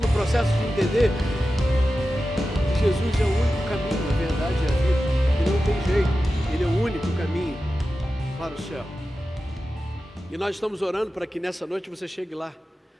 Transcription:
0.03 picked electric bass D1, overdriven electric guitar D2 A2 D3, tonewheel organ D4 A4 E5, lead electric guitar F5, kick, crash
0.23 picked electric bass D1, lead electric guitar D5
0.42 picked electric bass A1, overdriven electric guitar D2 A2 D3, open hi-hat
0.61 picked electric bass G1, overdriven electric guitar G2 D3 G3, tonewheel organ G3, lead electric guitar D5
0.80 picked electric bass G1, overdriven electric guitar G2 D3 G3, lead electric guitar B4, snare, open hi-hat
1.00 picked electric bass G1, kick
1.19 picked electric bass G1, overdriven electric guitar G2 D3 G3, kick, open hi-hat
1.39 picked electric bass B1, overdriven electric guitar G2 D3 G3
1.58 picked electric bass C2, overdriven electric guitar C3 G3 C4, tonewheel organ C4 G4 D5, lead electric guitar C5, kick, open hi-hat
1.80 lead electric guitar C5
1.98 picked electric bass F#1, overdriven electric guitar C3 G3 C4, open hi-hat
2.16 picked electric bass G1, overdriven electric guitar G2 D3 G3, tonewheel organ G3 D4 A4, lead electric guitar D5
2.36 picked electric bass G1, overdriven electric guitar G2 D3 G3, lead electric guitar B4, snare, open hi-hat
2.56 picked electric bass C2, lead electric guitar D5, kick
2.67 snare
2.75 picked electric bass F2, overdriven electric guitar G2 D3 G3, kick, open hi-hat
2.94 picked electric bass F1, overdriven electric guitar G2 D3 G3
3.13 picked electric bass D1, overdriven electric guitar D2 A2 D3, tonewheel organ E5, lead electric guitar F5, kick, crash
3.33 picked electric bass D1, lead electric guitar D5
3.52 picked electric bass F#1, overdriven electric guitar D2 A2 D3, open hi-hat
3.71 picked electric bass G1, overdriven electric guitar G2 D3 G3, tonewheel organ G3 D4
3.75 lead electric guitar D5
3.90 picked electric bass G1, overdriven electric guitar G2 D3 G3, lead electric guitar B4, snare, open hi-hat
4.10 picked electric bass G1, kick
4.29 picked electric bass G1, overdriven electric guitar G2 D3 G3, lead electric guitar B4, kick, open hi-hat
4.48 picked electric bass B1, overdriven electric guitar G2 D3 G3
4.67 picked electric bass C2, overdriven electric guitar C3 G3 C4, tonewheel organ C4 G4 D5, lead electric guitar C5, kick, open hi-hat
4.89 lead electric guitar C5
5.07 picked electric bass C2, overdriven electric guitar C3 G3 C4, open hi-hat
5.27 picked electric bass D1, overdriven electric guitar D2 A2 D3, tonewheel organ D4 A4 F5, lead electric guitar D5
5.46 picked electric bass D1, overdriven electric guitar D2 A2 D3, snare, open hi-hat
5.50 lead electric guitar G5
5.66 picked electric bass G1, lead electric guitar F5, kick
5.85 picked electric bass C2, overdriven electric guitar D2 A2 D3, kick, snare
6.05 picked electric bass C2, overdriven electric guitar D2 A2 D3, floor tom
6.25 picked electric bass D1, overdriven electric guitar D2 A2 D3, kick, crash
6.44 picked electric bass D1, lead electric guitar F5, kick
6.64 picked electric bass A1, overdriven electric guitar D2 A2 D3, lead electric guitar F5, open hi-hat
6.83 picked electric bass G1, overdriven electric guitar G2 D3 G3, lead electric guitar A4
7.03 picked electric bass F2, overdriven electric guitar G2 D3 G3, snare, open hi-hat
7.07 lead electric guitar G4
7.25 lead electric guitar D4
7.41 picked electric bass G1, overdriven electric guitar G2 D3 G3, open hi-hat
7.60 picked electric bass D2, overdriven electric guitar G2 D3 G3
7.80 picked electric bass C2, overdriven electric guitar C3 G3 C4, kick, open hi-hat
8.00 picked electric bass C2, kick
8.04 lead electric guitar G5
8.19 picked electric bass C3, overdriven electric guitar C3 G3 C4, lead electric guitar G5, open hi-hat
8.38 picked electric bass G1, overdriven electric guitar G2 D3 G3, lead electric guitar A4
8.58 picked electric bass G1, overdriven electric guitar G2 D3 G3, lead electric guitar G4, snare, open hi-hat
8.78 picked electric bass G1, lead electric guitar D4
8.97 picked electric bass B1, overdriven electric guitar G2 D3 G3, open hi-hat
9.17 picked electric bass E1, overdriven electric guitar G2 D3 G3, lead electric guitar D5
9.37 picked electric bass D1, overdriven electric guitar D2 A2 D3, lead electric guitar G5, kick, open hi-hat
9.48 snare
9.56 picked electric bass D1, kick
9.75 picked electric bass D1, overdriven electric guitar D2 A2 D3, lead electric guitar A5, open hi-hat
9.95 picked electric bass G1, overdriven electric guitar G2 D3 G3, lead electric guitar D6
10.15 picked electric bass F2, overdriven electric guitar G2 D3 G3, lead electric guitar D6, snare, open hi-hat
10.55 picked electric bass G1, overdriven electric guitar G2 D3 G3, open hi-hat
10.74 picked electric bass G1, overdriven electric guitar G2 D3 G3
10.93 picked electric bass C2, overdriven electric guitar C3 G3 C4, lead electric guitar G5, kick, open hi-hat
11.13 picked electric bass C2, kick
11.17 lead electric guitar A5
11.33 picked electric bass F#1, overdriven electric guitar C3 G3 C4, open hi-hat
11.53 picked electric bass G1, overdriven electric guitar G2 D3 G3
11.58 lead electric guitar G5
11.72 picked electric bass G1, overdriven electric guitar G2 D3 G3, lead electric guitar G5, snare, open hi-hat
11.91 picked electric bass G1, lead electric guitar F5, kick
12.11 picked electric bass B1, overdriven electric guitar G2 D3 G3, lead electric guitar D5, open hi-hat
12.31 picked electric bass G2, overdriven electric guitar G2 D3 G3

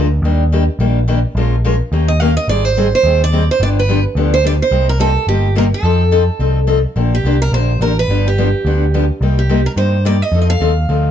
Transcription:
Already playing: picked electric bass D2
0.22 picked electric bass D#2, steel-string acoustic guitar D#3 G3 A#3 D4 G4
0.52 steel-string acoustic guitar D#3 G3 A#3 D4 G4
0.79 picked electric bass A#1, steel-string acoustic guitar D#3 G3 A#3 D4 G4
1.08 steel-string acoustic guitar D#3 G3 A#3 D4 G4
1.35 picked electric bass A#1, steel-string acoustic guitar F3 G#3 C#4 F4 A#4
1.65 steel-string acoustic guitar F3 G#3 C#4 F4 A#4
1.92 picked electric bass D#2, steel-string acoustic guitar D#3 A#3 C#4 G4 A#4
2.08 steel-string acoustic guitar D#5
2.20 steel-string acoustic guitar D#3 A#3 C#4 G4 A#4 F5
2.37 steel-string acoustic guitar D#5
2.48 picked electric bass G#1, steel-string acoustic guitar D#3 G3 C4 D#4 G#4 D5
2.65 steel-string acoustic guitar C5
2.77 steel-string acoustic guitar D#3 G3 C4 D#4 G#4
2.95 steel-string acoustic guitar C5
3.03 picked electric bass D#2, steel-string acoustic guitar D#3 G3 C4 D#4 G#4
3.24 steel-string acoustic guitar D5
3.32 steel-string acoustic guitar D#3 G3 C4 D#4 G#4
3.51 steel-string acoustic guitar C5
3.60 picked electric bass G1, steel-string acoustic guitar D3 F3 B3 D4 G4 D5
3.79 steel-string acoustic guitar B4
3.89 steel-string acoustic guitar D3 F3 B3 D4 G4
4.15 picked electric bass D2, steel-string acoustic guitar D3 F3 B3 D4 G4
4.34 steel-string acoustic guitar C5
4.44 steel-string acoustic guitar D3 F3 B3 D4 G4 D5
4.62 steel-string acoustic guitar C5
4.71 picked electric bass C2, steel-string acoustic guitar C3 G3 A#3 D#4 G4
4.89 steel-string acoustic guitar A#4
4.99 steel-string acoustic guitar C3 G3 A#3 D#4 G4 A4
5.27 picked electric bass G1, steel-string acoustic guitar C3 G3 A#3 D#4 G4
5.55 steel-string acoustic guitar C3 G3 A#3 D#4 G4 A#4
5.74 steel-string acoustic guitar A4
5.83 picked electric bass F2, steel-string acoustic guitar F3 C4 D#4 A4
6.11 steel-string acoustic guitar F3 C4 D#4 A4
6.39 picked electric bass C2, steel-string acoustic guitar F3 C4 D#4 A4
6.67 steel-string acoustic guitar F3 C4 D#4 A4
6.96 picked electric bass A#1, steel-string acoustic guitar D3 F3 A#3 D4 G4
7.15 steel-string acoustic guitar G4
7.24 picked electric bass C2, steel-string acoustic guitar D3 F3 A#3 D4 G4
7.42 steel-string acoustic guitar A#4
7.52 picked electric bass A#1, steel-string acoustic guitar D3 F3 A#3 D4 G4 C5
7.79 picked electric bass A1, steel-string acoustic guitar D3 F3 A#3 D4 G4 A#4
7.99 steel-string acoustic guitar B4
8.08 picked electric bass G1, steel-string acoustic guitar D3 F3 B3 D4 G4
8.28 steel-string acoustic guitar G4
8.38 steel-string acoustic guitar D3 F3 B3 D4 G4
8.65 picked electric bass D2, steel-string acoustic guitar D3 F3 B3 D4 G4
8.94 steel-string acoustic guitar D3 F3 B3 D4 G4
9.21 picked electric bass C2, steel-string acoustic guitar C3 G3 A#3 D#4 G4
9.39 steel-string acoustic guitar G4
9.49 steel-string acoustic guitar C3 G3 A#3 D#4 G4
9.66 steel-string acoustic guitar A#4
9.76 picked electric bass G2, steel-string acoustic guitar C3 G3 A#3 D#4 G4 C5
10.05 steel-string acoustic guitar C3 G3 A#3 D#4 G4 D5
10.22 steel-string acoustic guitar D#5
10.32 picked electric bass F2, steel-string acoustic guitar F3 C4 D#4 A4
10.41 steel-string acoustic guitar D#5
10.50 steel-string acoustic guitar F5
10.60 picked electric bass D#2, steel-string acoustic guitar F3 C4 D#4 A4
10.89 picked electric bass D2, steel-string acoustic guitar F3 C4 D#4 A4

